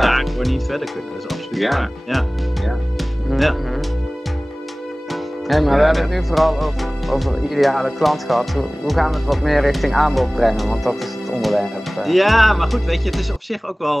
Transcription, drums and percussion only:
0.03 closed hi-hat medium
0.03 darbuka tek loud
0.26 snare soft
0.26 darbuka tek soft
0.45 kick loud
0.45 closed hi-hat medium
0.45 darbuka tek medium
0.69 darbuka tek soft
0.87 closed hi-hat medium
0.87 darbuka tek medium
1.11 darbuka tek soft
1.30 snare loud
1.30 closed hi-hat medium
1.30 darbuka tek soft
1.53 snare soft
1.53 darbuka tek soft
1.72 kick medium
1.72 closed hi-hat medium
1.72 darbuka tek medium
1.95 darbuka tek soft
2.14 kick loud
2.14 closed hi-hat medium
2.14 darbuka tek medium
2.38 snare soft
2.38 darbuka tek soft
2.57 kick medium
2.57 closed hi-hat medium
2.57 darbuka tek medium
2.80 darbuka tek soft
2.99 snare loud
2.99 closed hi-hat medium
2.99 darbuka tek soft
3.23 darbuka tek soft
3.41 kick medium
3.41 closed hi-hat medium
3.41 darbuka tek loud
3.66 darbuka tek soft
3.84 closed hi-hat medium
3.84 darbuka tek medium
4.07 darbuka tek soft
4.26 kick medium
4.26 closed hi-hat medium
4.26 darbuka tek medium
4.51 darbuka tek soft
4.68 closed hi-hat medium
4.68 darbuka tek medium
4.91 darbuka tek soft
5.10 snare soft
5.10 closed hi-hat medium
5.10 darbuka tek medium
5.33 darbuka tek soft
5.52 kick loud
5.52 closed hi-hat medium
5.52 darbuka tek soft
5.77 darbuka tek soft
5.95 closed hi-hat medium
5.95 darbuka tek medium
6.19 darbuka tek soft
6.37 snare loud
6.37 closed hi-hat medium
6.37 darbuka tek soft
6.61 snare soft
6.61 darbuka tek soft
6.79 closed hi-hat medium
6.79 darbuka tek medium
7.03 snare soft
7.03 darbuka tek soft
7.21 kick loud
7.21 closed hi-hat medium
7.21 darbuka tek soft
7.45 darbuka tek soft
7.63 closed hi-hat medium
7.63 darbuka tek medium
7.88 darbuka tek soft
8.06 snare loud
8.06 closed hi-hat medium
8.06 darbuka tek soft
8.30 snare soft
8.30 darbuka tek soft
8.48 kick medium
8.48 closed hi-hat medium
8.48 darbuka tek medium
8.73 darbuka tek soft
8.90 kick loud
8.90 closed hi-hat medium
8.90 darbuka tek medium
9.14 snare soft
9.14 darbuka tek soft
9.32 kick loud
9.32 closed hi-hat medium
9.32 darbuka tek medium
9.57 darbuka tek soft
9.74 snare loud
9.74 closed hi-hat medium
9.74 darbuka tek medium
10.00 darbuka tek soft
10.17 kick medium
10.17 closed hi-hat medium
10.17 darbuka tek medium
10.41 darbuka tek soft
10.59 closed hi-hat medium
10.59 darbuka tek soft
10.83 darbuka tek soft
11.01 closed hi-hat medium
11.01 darbuka tek medium
11.24 darbuka tek soft
11.44 snare loud
11.44 closed hi-hat medium
11.44 darbuka tek soft
11.68 darbuka tek soft
11.86 snare soft
11.86 closed hi-hat medium
11.86 darbuka tek medium
12.11 darbuka tek soft
12.28 kick loud
12.28 closed hi-hat medium
12.28 darbuka tek medium
12.53 darbuka tek soft
12.71 closed hi-hat medium
12.71 darbuka tek medium
12.95 darbuka tek soft
13.13 snare loud
13.13 closed hi-hat medium
13.13 darbuka tek soft

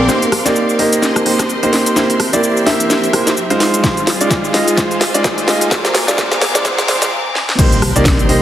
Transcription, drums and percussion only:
0.09 snare soft
0.09 cabasa medium
0.22 closed hi-hat medium
0.22 cabasa soft
0.32 cross-stick medium
0.32 open hi-hat loud
0.46 snare soft
0.46 closed hi-hat medium
0.46 cabasa medium
0.56 cabasa medium
0.69 cabasa soft
0.79 open hi-hat medium
0.93 closed hi-hat medium
0.93 cabasa medium
1.02 snare medium
1.02 cabasa medium
1.16 cross-stick medium
1.16 closed hi-hat soft
1.16 cabasa soft
1.26 open hi-hat loud
1.39 cross-stick medium
1.39 snare soft
1.39 closed hi-hat medium
1.39 cabasa medium
1.50 cabasa medium
1.63 closed hi-hat medium
1.63 cabasa soft
1.73 snare medium
1.73 open hi-hat medium
1.86 closed hi-hat medium
1.86 cabasa medium
1.96 snare medium
1.96 cabasa medium
2.10 closed hi-hat medium
2.10 cabasa soft
2.20 cross-stick medium
2.20 open hi-hat loud
2.33 closed hi-hat medium
2.33 cabasa medium
2.43 cabasa medium
2.57 cabasa soft
2.67 snare medium
2.67 open hi-hat loud
2.80 closed hi-hat medium
2.80 cabasa medium
2.90 snare medium
2.90 cabasa medium
3.04 closed hi-hat soft
3.04 cabasa soft
3.13 cross-stick medium
3.13 open hi-hat loud
3.27 snare medium
3.27 closed hi-hat medium
3.27 cabasa medium
3.37 cabasa medium
3.50 closed hi-hat medium
3.50 cabasa soft
3.60 snare medium
3.60 open hi-hat medium
3.74 closed hi-hat medium
3.74 cabasa medium
3.84 kick loud
3.84 snare medium
3.84 cabasa medium
3.97 closed hi-hat soft
3.97 cabasa soft
4.07 snare medium
4.07 open hi-hat loud
4.21 closed hi-hat medium
4.21 cabasa medium
4.31 kick loud
4.31 snare medium
4.31 cabasa medium
4.44 cabasa soft
4.54 snare medium
4.54 open hi-hat loud
4.68 closed hi-hat medium
4.68 cabasa medium
4.77 kick loud
4.77 snare medium
4.77 cabasa medium
4.91 closed hi-hat soft
4.91 cabasa soft
5.01 snare medium
5.01 open hi-hat loud
5.14 closed hi-hat medium
5.14 cabasa medium
5.24 kick loud
5.24 snare medium
5.24 cabasa medium
5.38 closed hi-hat soft
5.38 cabasa soft
5.48 snare medium
5.48 open hi-hat loud
5.61 closed hi-hat medium
5.61 cabasa medium
5.71 kick loud
5.71 snare medium
5.71 cabasa medium
5.85 snare medium
5.85 closed hi-hat soft
5.85 cabasa soft
5.95 snare loud
5.95 open hi-hat loud
6.08 snare medium
6.08 closed hi-hat medium
6.08 cabasa medium
6.18 kick loud
6.18 snare loud
6.18 cabasa medium
6.32 snare medium
6.32 cabasa soft
6.41 snare loud
6.41 open hi-hat medium
6.55 snare medium
6.55 closed hi-hat medium
6.55 cabasa medium
6.65 kick loud
6.65 snare loud
6.65 cabasa medium
6.78 snare medium
6.78 closed hi-hat soft
6.78 cabasa soft
6.88 snare loud
6.88 open hi-hat loud
7.02 snare medium
7.02 closed hi-hat medium
7.02 cabasa medium
7.35 snare medium
7.49 snare medium
7.59 kick loud
7.59 closed hi-hat loud
7.59 crash loud
7.59 cabasa medium
7.72 closed hi-hat soft
7.72 cabasa soft
7.82 cross-stick medium
7.82 open hi-hat loud
7.96 closed hi-hat soft
7.96 cabasa medium
8.05 kick loud
8.05 snare loud
8.05 closed hi-hat loud
8.05 cabasa medium
8.19 closed hi-hat soft
8.19 cabasa soft
8.29 open hi-hat loud

